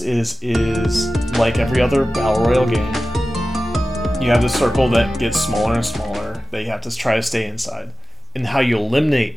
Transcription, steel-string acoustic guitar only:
0.54 1.11 F3 medium
0.54 1.11 F4 medium
1.15 1.53 A3 medium
1.15 1.52 A4 medium
1.55 1.74 A#3 medium
1.55 1.74 A#4 medium
1.75 1.94 A3 medium
1.75 1.94 A4 medium
2.15 2.72 F3 medium
2.15 2.71 F4 loud
2.75 3.13 A3 medium
2.75 3.12 A4 medium
3.15 3.34 A#3 medium
3.15 3.34 A#4 medium
3.35 3.54 A3 medium
3.35 3.54 A4 medium
3.55 3.74 F3 medium
3.55 3.74 F4 medium
3.75 4.31 D#4 loud
3.75 4.32 D#5 medium
4.35 4.73 G3 medium
4.35 4.73 G4 medium
4.75 4.94 A3 medium
4.75 4.94 A4 medium
4.95 5.14 G3 medium
4.95 5.14 G4 medium
5.35 5.91 D#4 loud
5.35 5.92 D#5 medium
5.95 6.33 G3 medium
5.95 6.32 G4 medium
6.35 6.54 A3 medium
6.35 6.54 A4 medium
6.54 6.74 G3 medium
6.54 6.73 G4 medium
6.75 6.94 D#4 medium
6.75 6.94 D#5 medium

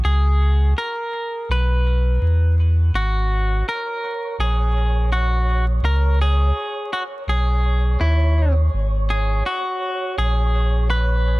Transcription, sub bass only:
0.04 0.74 C#2 loud
1.49 2.18 B1 medium
2.21 2.91 E2 medium
2.93 3.63 G#1 loud
4.38 5.80 A#1 medium
5.82 6.52 C#2 loud
7.27 7.97 B1 medium
8.00 8.69 D#2 medium
8.73 9.42 G#1 loud
10.18 11.40 A#1 medium

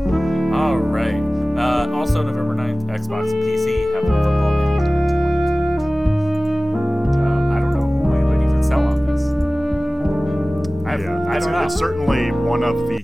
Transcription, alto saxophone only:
0.00 0.11 C#4 medium
0.11 0.81 E4 medium
0.80 1.10 D4 medium
1.12 2.89 D4 medium
3.10 4.11 A4 medium
4.10 4.80 G#4 medium
4.79 5.79 F4 medium
5.77 6.76 D#4 medium
6.75 7.06 F4 medium
7.06 7.76 F4 medium
7.75 8.07 C#4 medium
8.06 8.74 D#4 medium
8.76 9.04 D4 medium
9.07 10.86 D4 medium
11.06 11.78 F4 medium
11.77 12.10 A4 medium
12.08 12.98 A#4 medium

